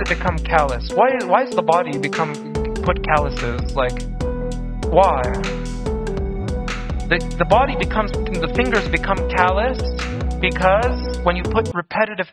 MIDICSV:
0, 0, Header, 1, 5, 480
1, 0, Start_track
1, 0, Key_signature, 1, "minor"
1, 0, Tempo, 413793
1, 1039, Time_signature, 4, 2, 24, 8
1, 13589, End_track
2, 0, Start_track
2, 0, Title_t, "Grand piano"
2, 0, Program_c, 0, 0
2, 0, Note_on_c, 0, 59, 55
2, 0, Note_on_c, 0, 71, 76
2, 514, Note_off_c, 0, 71, 0
2, 519, Note_off_c, 0, 59, 0
2, 558, Note_on_c, 0, 71, 77
2, 568, Note_on_c, 0, 59, 66
2, 769, Note_off_c, 0, 71, 0
2, 774, Note_off_c, 0, 59, 0
2, 1042, Note_on_c, 0, 71, 100
2, 1051, Note_on_c, 0, 59, 76
2, 1251, Note_off_c, 0, 71, 0
2, 1256, Note_off_c, 0, 59, 0
2, 1278, Note_on_c, 0, 71, 93
2, 1287, Note_on_c, 0, 59, 79
2, 1730, Note_off_c, 0, 71, 0
2, 1735, Note_off_c, 0, 59, 0
2, 1756, Note_on_c, 0, 69, 73
2, 1765, Note_on_c, 0, 57, 55
2, 1967, Note_off_c, 0, 69, 0
2, 1972, Note_off_c, 0, 57, 0
2, 1997, Note_on_c, 0, 71, 84
2, 2006, Note_on_c, 0, 59, 72
2, 2208, Note_off_c, 0, 71, 0
2, 2213, Note_off_c, 0, 59, 0
2, 2237, Note_on_c, 0, 67, 75
2, 2247, Note_on_c, 0, 55, 65
2, 2448, Note_off_c, 0, 67, 0
2, 2454, Note_off_c, 0, 55, 0
2, 2480, Note_on_c, 0, 69, 85
2, 2490, Note_on_c, 0, 57, 66
2, 2931, Note_off_c, 0, 69, 0
2, 2936, Note_off_c, 0, 57, 0
2, 2962, Note_on_c, 0, 69, 111
2, 2971, Note_on_c, 0, 57, 84
2, 3171, Note_off_c, 0, 69, 0
2, 3176, Note_off_c, 0, 57, 0
2, 3199, Note_on_c, 0, 67, 84
2, 3208, Note_on_c, 0, 55, 62
2, 3650, Note_off_c, 0, 67, 0
2, 3655, Note_off_c, 0, 55, 0
2, 3681, Note_on_c, 0, 71, 82
2, 3690, Note_on_c, 0, 59, 68
2, 4357, Note_off_c, 0, 71, 0
2, 4362, Note_off_c, 0, 59, 0
2, 4400, Note_on_c, 0, 71, 80
2, 4409, Note_on_c, 0, 59, 75
2, 4610, Note_off_c, 0, 71, 0
2, 4615, Note_off_c, 0, 59, 0
2, 4875, Note_on_c, 0, 71, 106
2, 4885, Note_on_c, 0, 59, 86
2, 5087, Note_off_c, 0, 71, 0
2, 5093, Note_off_c, 0, 59, 0
2, 5117, Note_on_c, 0, 71, 86
2, 5126, Note_on_c, 0, 59, 67
2, 5569, Note_off_c, 0, 71, 0
2, 5574, Note_off_c, 0, 59, 0
2, 5607, Note_on_c, 0, 69, 80
2, 5616, Note_on_c, 0, 57, 66
2, 5814, Note_off_c, 0, 69, 0
2, 5819, Note_off_c, 0, 57, 0
2, 5840, Note_on_c, 0, 71, 80
2, 5848, Note_on_c, 0, 59, 60
2, 6050, Note_off_c, 0, 71, 0
2, 6055, Note_off_c, 0, 59, 0
2, 6080, Note_on_c, 0, 67, 74
2, 6089, Note_on_c, 0, 55, 64
2, 6290, Note_off_c, 0, 67, 0
2, 6295, Note_off_c, 0, 55, 0
2, 6320, Note_on_c, 0, 71, 86
2, 6330, Note_on_c, 0, 59, 73
2, 6771, Note_off_c, 0, 71, 0
2, 6776, Note_off_c, 0, 59, 0
2, 6798, Note_on_c, 0, 69, 103
2, 6807, Note_on_c, 0, 57, 83
2, 7009, Note_off_c, 0, 69, 0
2, 7014, Note_off_c, 0, 57, 0
2, 7037, Note_on_c, 0, 67, 81
2, 7046, Note_on_c, 0, 55, 68
2, 7489, Note_off_c, 0, 67, 0
2, 7494, Note_off_c, 0, 55, 0
2, 7522, Note_on_c, 0, 71, 77
2, 7531, Note_on_c, 0, 59, 58
2, 8198, Note_off_c, 0, 71, 0
2, 8203, Note_off_c, 0, 59, 0
2, 8240, Note_on_c, 0, 71, 78
2, 8250, Note_on_c, 0, 59, 62
2, 8450, Note_off_c, 0, 71, 0
2, 8455, Note_off_c, 0, 59, 0
2, 8718, Note_on_c, 0, 71, 103
2, 8728, Note_on_c, 0, 59, 82
2, 8929, Note_off_c, 0, 71, 0
2, 8934, Note_off_c, 0, 59, 0
2, 8961, Note_on_c, 0, 71, 88
2, 8971, Note_on_c, 0, 59, 73
2, 9412, Note_off_c, 0, 71, 0
2, 9417, Note_off_c, 0, 59, 0
2, 9443, Note_on_c, 0, 69, 76
2, 9452, Note_on_c, 0, 57, 57
2, 9652, Note_off_c, 0, 69, 0
2, 9657, Note_off_c, 0, 57, 0
2, 9682, Note_on_c, 0, 71, 93
2, 9691, Note_on_c, 0, 59, 70
2, 9891, Note_off_c, 0, 71, 0
2, 9896, Note_off_c, 0, 59, 0
2, 9920, Note_on_c, 0, 67, 87
2, 9929, Note_on_c, 0, 55, 64
2, 10130, Note_off_c, 0, 67, 0
2, 10135, Note_off_c, 0, 55, 0
2, 10152, Note_on_c, 0, 71, 85
2, 10161, Note_on_c, 0, 59, 70
2, 10607, Note_off_c, 0, 71, 0
2, 10612, Note_off_c, 0, 59, 0
2, 10639, Note_on_c, 0, 71, 115
2, 10648, Note_on_c, 0, 59, 85
2, 10849, Note_off_c, 0, 71, 0
2, 10854, Note_off_c, 0, 59, 0
2, 10881, Note_on_c, 0, 69, 83
2, 10890, Note_on_c, 0, 57, 70
2, 11332, Note_off_c, 0, 69, 0
2, 11337, Note_off_c, 0, 57, 0
2, 11360, Note_on_c, 0, 71, 78
2, 11369, Note_on_c, 0, 59, 65
2, 12037, Note_off_c, 0, 71, 0
2, 12041, Note_off_c, 0, 59, 0
2, 12074, Note_on_c, 0, 71, 87
2, 12084, Note_on_c, 0, 59, 72
2, 12286, Note_off_c, 0, 71, 0
2, 12292, Note_off_c, 0, 59, 0
2, 12557, Note_on_c, 0, 71, 103
2, 12566, Note_on_c, 0, 59, 83
2, 12768, Note_off_c, 0, 71, 0
2, 12773, Note_off_c, 0, 59, 0
2, 12799, Note_on_c, 0, 71, 89
2, 12808, Note_on_c, 0, 59, 63
2, 13250, Note_off_c, 0, 71, 0
2, 13255, Note_off_c, 0, 59, 0
2, 13280, Note_on_c, 0, 69, 80
2, 13289, Note_on_c, 0, 57, 64
2, 13490, Note_off_c, 0, 69, 0
2, 13495, Note_off_c, 0, 57, 0
2, 13519, Note_on_c, 0, 71, 87
2, 13529, Note_on_c, 0, 59, 62
2, 13589, Note_off_c, 0, 59, 0
2, 13589, Note_off_c, 0, 71, 0
2, 13589, End_track
3, 0, Start_track
3, 0, Title_t, "Analog synth pad"
3, 0, Program_c, 1, 89
3, 2960, Note_on_c, 1, 52, 82
3, 2960, Note_on_c, 1, 55, 75
3, 2960, Note_on_c, 1, 78, 92
3, 10593, Note_off_c, 1, 52, 0
3, 10593, Note_off_c, 1, 55, 0
3, 10639, Note_on_c, 1, 51, 83
3, 10640, Note_on_c, 1, 59, 78
3, 13589, Note_off_c, 1, 51, 0
3, 13589, Note_off_c, 1, 59, 0
3, 13589, Note_off_c, 1, 78, 0
3, 13589, End_track
4, 0, Start_track
4, 0, Title_t, "808-style bass"
4, 0, Program_c, 2, 38
4, 0, Note_on_c, 2, 33, 102
4, 300, Note_off_c, 2, 33, 0
4, 320, Note_on_c, 2, 33, 107
4, 1011, Note_off_c, 2, 33, 0
4, 2959, Note_on_c, 2, 28, 103
4, 3199, Note_on_c, 2, 40, 100
4, 3217, Note_off_c, 2, 28, 0
4, 3314, Note_off_c, 2, 40, 0
4, 3320, Note_on_c, 2, 28, 110
4, 3560, Note_on_c, 2, 27, 99
4, 3577, Note_off_c, 2, 28, 0
4, 3674, Note_off_c, 2, 27, 0
4, 3679, Note_on_c, 2, 28, 109
4, 4039, Note_on_c, 2, 40, 96
4, 4057, Note_off_c, 2, 28, 0
4, 4153, Note_off_c, 2, 40, 0
4, 4160, Note_on_c, 2, 28, 106
4, 4851, Note_off_c, 2, 28, 0
4, 4879, Note_on_c, 2, 28, 113
4, 5571, Note_off_c, 2, 28, 0
4, 5599, Note_on_c, 2, 35, 103
4, 6060, Note_off_c, 2, 35, 0
4, 6079, Note_on_c, 2, 28, 104
4, 6771, Note_off_c, 2, 28, 0
4, 6799, Note_on_c, 2, 28, 112
4, 7145, Note_off_c, 2, 28, 0
4, 7160, Note_on_c, 2, 28, 109
4, 7400, Note_on_c, 2, 47, 103
4, 7417, Note_off_c, 2, 28, 0
4, 7514, Note_off_c, 2, 47, 0
4, 7519, Note_on_c, 2, 28, 106
4, 7980, Note_off_c, 2, 28, 0
4, 8000, Note_on_c, 2, 28, 106
4, 8691, Note_off_c, 2, 28, 0
4, 8719, Note_on_c, 2, 28, 108
4, 9065, Note_off_c, 2, 28, 0
4, 9080, Note_on_c, 2, 28, 101
4, 9425, Note_off_c, 2, 28, 0
4, 9439, Note_on_c, 2, 28, 104
4, 9900, Note_off_c, 2, 28, 0
4, 9919, Note_on_c, 2, 28, 103
4, 10265, Note_off_c, 2, 28, 0
4, 10280, Note_on_c, 2, 28, 101
4, 10625, Note_off_c, 2, 28, 0
4, 10639, Note_on_c, 2, 35, 110
4, 10879, Note_on_c, 2, 47, 99
4, 10897, Note_off_c, 2, 35, 0
4, 10994, Note_off_c, 2, 47, 0
4, 10999, Note_on_c, 2, 35, 114
4, 11240, Note_on_c, 2, 33, 99
4, 11257, Note_off_c, 2, 35, 0
4, 11354, Note_off_c, 2, 33, 0
4, 11359, Note_on_c, 2, 35, 107
4, 11720, Note_on_c, 2, 47, 99
4, 11737, Note_off_c, 2, 35, 0
4, 11834, Note_off_c, 2, 47, 0
4, 11840, Note_on_c, 2, 35, 102
4, 12531, Note_off_c, 2, 35, 0
4, 12559, Note_on_c, 2, 35, 110
4, 13250, Note_off_c, 2, 35, 0
4, 13279, Note_on_c, 2, 42, 106
4, 13589, Note_off_c, 2, 42, 0
4, 13589, End_track
5, 0, Start_track
5, 0, Title_t, "Drums"
5, 80, Note_on_c, 9, 39, 121
5, 196, Note_off_c, 9, 39, 0
5, 319, Note_on_c, 9, 36, 98
5, 435, Note_off_c, 9, 36, 0
5, 439, Note_on_c, 9, 42, 64
5, 555, Note_off_c, 9, 42, 0
5, 678, Note_on_c, 9, 42, 77
5, 794, Note_off_c, 9, 42, 0
5, 798, Note_on_c, 9, 42, 75
5, 914, Note_off_c, 9, 42, 0
5, 1040, Note_on_c, 9, 42, 82
5, 1156, Note_off_c, 9, 42, 0
5, 1398, Note_on_c, 9, 42, 83
5, 1514, Note_off_c, 9, 42, 0
5, 1761, Note_on_c, 9, 42, 86
5, 1877, Note_off_c, 9, 42, 0
5, 2000, Note_on_c, 9, 42, 88
5, 2116, Note_off_c, 9, 42, 0
5, 2240, Note_on_c, 9, 42, 51
5, 2356, Note_off_c, 9, 42, 0
5, 2360, Note_on_c, 9, 42, 82
5, 2476, Note_off_c, 9, 42, 0
5, 2480, Note_on_c, 9, 39, 112
5, 2596, Note_off_c, 9, 39, 0
5, 2719, Note_on_c, 9, 42, 79
5, 2835, Note_off_c, 9, 42, 0
5, 2959, Note_on_c, 9, 36, 110
5, 2960, Note_on_c, 9, 42, 76
5, 3075, Note_off_c, 9, 36, 0
5, 3076, Note_off_c, 9, 42, 0
5, 3199, Note_on_c, 9, 42, 87
5, 3200, Note_on_c, 9, 37, 95
5, 3315, Note_off_c, 9, 42, 0
5, 3316, Note_off_c, 9, 37, 0
5, 3320, Note_on_c, 9, 36, 91
5, 3436, Note_off_c, 9, 36, 0
5, 3679, Note_on_c, 9, 36, 109
5, 3680, Note_on_c, 9, 42, 85
5, 3795, Note_off_c, 9, 36, 0
5, 3796, Note_off_c, 9, 42, 0
5, 3920, Note_on_c, 9, 39, 120
5, 4036, Note_off_c, 9, 39, 0
5, 4160, Note_on_c, 9, 36, 94
5, 4276, Note_off_c, 9, 36, 0
5, 4279, Note_on_c, 9, 42, 63
5, 4395, Note_off_c, 9, 42, 0
5, 4518, Note_on_c, 9, 42, 75
5, 4634, Note_off_c, 9, 42, 0
5, 4639, Note_on_c, 9, 42, 77
5, 4755, Note_off_c, 9, 42, 0
5, 4879, Note_on_c, 9, 36, 115
5, 4880, Note_on_c, 9, 42, 78
5, 4995, Note_off_c, 9, 36, 0
5, 4996, Note_off_c, 9, 42, 0
5, 5239, Note_on_c, 9, 42, 80
5, 5355, Note_off_c, 9, 42, 0
5, 5599, Note_on_c, 9, 36, 111
5, 5600, Note_on_c, 9, 42, 84
5, 5715, Note_off_c, 9, 36, 0
5, 5716, Note_off_c, 9, 42, 0
5, 5840, Note_on_c, 9, 42, 85
5, 5956, Note_off_c, 9, 42, 0
5, 6077, Note_on_c, 9, 42, 80
5, 6079, Note_on_c, 9, 36, 99
5, 6193, Note_off_c, 9, 42, 0
5, 6195, Note_off_c, 9, 36, 0
5, 6199, Note_on_c, 9, 42, 68
5, 6315, Note_off_c, 9, 42, 0
5, 6320, Note_on_c, 9, 39, 116
5, 6436, Note_off_c, 9, 39, 0
5, 6559, Note_on_c, 9, 46, 56
5, 6675, Note_off_c, 9, 46, 0
5, 6799, Note_on_c, 9, 36, 110
5, 6800, Note_on_c, 9, 42, 79
5, 6915, Note_off_c, 9, 36, 0
5, 6916, Note_off_c, 9, 42, 0
5, 7039, Note_on_c, 9, 42, 83
5, 7040, Note_on_c, 9, 37, 92
5, 7155, Note_off_c, 9, 42, 0
5, 7156, Note_off_c, 9, 37, 0
5, 7160, Note_on_c, 9, 36, 94
5, 7276, Note_off_c, 9, 36, 0
5, 7519, Note_on_c, 9, 36, 109
5, 7521, Note_on_c, 9, 42, 86
5, 7635, Note_off_c, 9, 36, 0
5, 7637, Note_off_c, 9, 42, 0
5, 7760, Note_on_c, 9, 39, 119
5, 7876, Note_off_c, 9, 39, 0
5, 8000, Note_on_c, 9, 36, 96
5, 8116, Note_off_c, 9, 36, 0
5, 8119, Note_on_c, 9, 42, 64
5, 8235, Note_off_c, 9, 42, 0
5, 8358, Note_on_c, 9, 42, 78
5, 8474, Note_off_c, 9, 42, 0
5, 8479, Note_on_c, 9, 42, 79
5, 8595, Note_off_c, 9, 42, 0
5, 8719, Note_on_c, 9, 36, 115
5, 8720, Note_on_c, 9, 42, 79
5, 8835, Note_off_c, 9, 36, 0
5, 8836, Note_off_c, 9, 42, 0
5, 9079, Note_on_c, 9, 42, 83
5, 9080, Note_on_c, 9, 36, 90
5, 9195, Note_off_c, 9, 42, 0
5, 9196, Note_off_c, 9, 36, 0
5, 9439, Note_on_c, 9, 36, 108
5, 9440, Note_on_c, 9, 42, 84
5, 9555, Note_off_c, 9, 36, 0
5, 9556, Note_off_c, 9, 42, 0
5, 9680, Note_on_c, 9, 42, 85
5, 9796, Note_off_c, 9, 42, 0
5, 9919, Note_on_c, 9, 36, 98
5, 9919, Note_on_c, 9, 42, 52
5, 10035, Note_off_c, 9, 36, 0
5, 10035, Note_off_c, 9, 42, 0
5, 10039, Note_on_c, 9, 42, 83
5, 10155, Note_off_c, 9, 42, 0
5, 10159, Note_on_c, 9, 39, 116
5, 10275, Note_off_c, 9, 39, 0
5, 10280, Note_on_c, 9, 36, 99
5, 10396, Note_off_c, 9, 36, 0
5, 10399, Note_on_c, 9, 42, 81
5, 10515, Note_off_c, 9, 42, 0
5, 10639, Note_on_c, 9, 36, 111
5, 10639, Note_on_c, 9, 42, 77
5, 10755, Note_off_c, 9, 36, 0
5, 10755, Note_off_c, 9, 42, 0
5, 10878, Note_on_c, 9, 42, 84
5, 10880, Note_on_c, 9, 37, 89
5, 10994, Note_off_c, 9, 42, 0
5, 10996, Note_off_c, 9, 37, 0
5, 10999, Note_on_c, 9, 36, 94
5, 11115, Note_off_c, 9, 36, 0
5, 11359, Note_on_c, 9, 36, 106
5, 11360, Note_on_c, 9, 42, 83
5, 11475, Note_off_c, 9, 36, 0
5, 11476, Note_off_c, 9, 42, 0
5, 11600, Note_on_c, 9, 39, 121
5, 11716, Note_off_c, 9, 39, 0
5, 11839, Note_on_c, 9, 36, 98
5, 11955, Note_off_c, 9, 36, 0
5, 11958, Note_on_c, 9, 42, 61
5, 12074, Note_off_c, 9, 42, 0
5, 12198, Note_on_c, 9, 42, 76
5, 12314, Note_off_c, 9, 42, 0
5, 12319, Note_on_c, 9, 42, 77
5, 12435, Note_off_c, 9, 42, 0
5, 12559, Note_on_c, 9, 36, 112
5, 12559, Note_on_c, 9, 42, 78
5, 12675, Note_off_c, 9, 36, 0
5, 12675, Note_off_c, 9, 42, 0
5, 12919, Note_on_c, 9, 42, 82
5, 13035, Note_off_c, 9, 42, 0
5, 13279, Note_on_c, 9, 36, 112
5, 13280, Note_on_c, 9, 42, 86
5, 13395, Note_off_c, 9, 36, 0
5, 13396, Note_off_c, 9, 42, 0
5, 13521, Note_on_c, 9, 42, 86
5, 13589, Note_off_c, 9, 42, 0
5, 13589, End_track
0, 0, End_of_file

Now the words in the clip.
it become calloused? Why, why does the body become put calluses? Like, why? The, the body becomes, the fingers become calloused because when you put repetitive